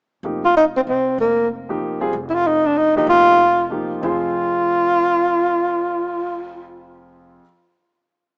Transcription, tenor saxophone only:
0.45 0.55 F4 medium
0.57 0.65 D#4 medium
0.76 0.81 C4 medium
0.88 1.17 C4 medium
1.20 1.49 A#3 medium
2.29 2.36 E4 medium
2.35 2.48 F4 medium
2.47 2.68 D#4 medium
2.66 2.79 D4 medium
2.77 2.96 D#4 medium
2.97 3.08 D#4 medium
3.09 3.67 F4 medium
4.03 6.69 F4 medium

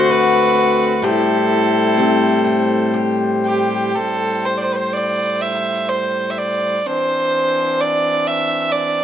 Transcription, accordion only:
0.00 1.01 D3 medium
0.00 0.99 C4 medium
0.00 1.01 F#4 medium
1.02 3.92 A2 medium
1.02 3.92 G3 medium
1.02 3.93 C5 medium
3.95 6.82 A2 medium
3.95 6.82 G3 medium
3.95 6.82 C5 medium
6.86 9.03 E3 medium
6.86 9.03 C4 medium
6.86 9.03 D4 medium

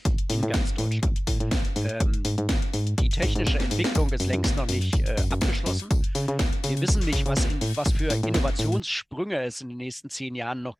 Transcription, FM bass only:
0.05 0.16 A1 loud
0.30 0.41 A2 medium
0.43 0.52 A2 loud
0.54 0.65 A1 medium
0.78 0.99 A2 medium
1.03 1.14 A1 medium
1.27 1.38 A2 medium
1.40 1.50 A2 medium
1.52 1.63 A1 medium
1.76 1.87 G#2 medium
2.00 2.11 G#1 loud
2.25 2.36 G#2 medium
2.38 2.47 G#2 loud
2.49 2.60 G#1 medium
2.74 2.94 G#2 medium
2.98 3.09 G#1 medium
3.22 3.33 G#2 loud
3.35 3.48 G#2 loud
3.47 3.58 G#1 medium
3.71 3.82 G#2 medium
3.95 4.06 F#1 loud
4.20 4.31 F#2 medium
4.33 4.42 F#2 loud
4.44 4.55 F#1 medium
4.69 4.89 F#2 medium
4.93 5.04 F#1 loud
5.17 5.28 F#2 medium
5.31 5.40 F#2 medium
5.42 5.53 F#1 medium
5.66 5.77 F#2 medium
5.91 6.02 C#2 loud
6.15 6.26 C#3 medium
6.28 6.37 C#3 loud
6.39 6.50 C#2 medium
6.64 6.84 C#3 medium
6.88 6.99 C#2 medium
7.12 7.23 C#3 medium
7.26 7.35 C#3 medium
7.37 7.48 C#2 medium
7.61 7.72 A2 medium
7.86 7.97 A1 loud
8.10 8.21 A2 medium
8.23 8.33 A2 loud
8.34 8.45 A1 medium
8.59 8.80 A2 medium

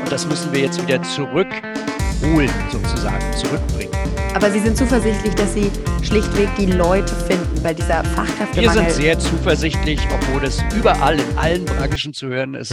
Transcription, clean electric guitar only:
0.06 0.29 F3 medium
0.30 0.65 F3 loud
0.67 1.02 F3 medium
1.03 1.50 C4 medium
1.51 1.57 A3 loud
1.63 1.86 A3 medium
1.88 1.98 A3 medium
1.99 2.10 G3 medium
2.24 2.47 G3 loud
2.48 2.59 A#3 medium
2.60 2.72 D4 loud
2.84 2.94 A#3 loud
2.96 3.06 F3 medium
3.08 3.56 G3 medium
3.93 4.03 G3 medium
4.17 4.40 G3 loud
4.42 4.53 A#3 medium
4.54 4.65 D4 loud
4.78 4.88 A#3 loud
4.90 5.00 F3 medium
5.02 5.49 G3 medium
5.86 5.97 F3 medium
6.11 6.34 F3 loud
6.35 6.47 A3 medium
6.47 6.59 C4 loud
6.71 6.81 A3 loud
6.83 6.93 E3 medium
6.95 7.43 F3 medium
7.80 7.90 F3 medium
8.05 8.28 F3 loud
8.29 8.40 A3 medium
8.41 8.52 C4 loud
8.65 8.75 A3 loud
8.77 8.87 E3 medium
8.89 9.36 F3 medium
9.74 9.84 G3 medium
9.98 10.21 G3 loud
10.22 10.34 A#3 medium
10.34 10.46 D4 loud
10.59 10.69 A#3 loud
10.71 10.81 F3 medium
10.83 11.30 G3 medium
11.68 11.77 G3 medium
11.92 11.96 G3 loud

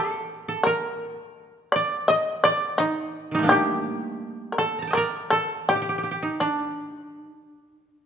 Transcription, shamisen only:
0.00 0.62 A4 medium
0.63 1.69 A#4 loud
1.72 2.06 D5 loud
2.08 2.42 D#5 loud
2.44 2.77 D5 loud
2.78 3.46 D#4 loud
3.49 4.47 G4 loud
4.52 4.58 A#4 medium
4.58 4.92 A4 loud
4.93 5.28 A#4 medium
5.30 5.65 A4 loud
5.69 6.38 G4 medium
6.40 8.06 D4 medium

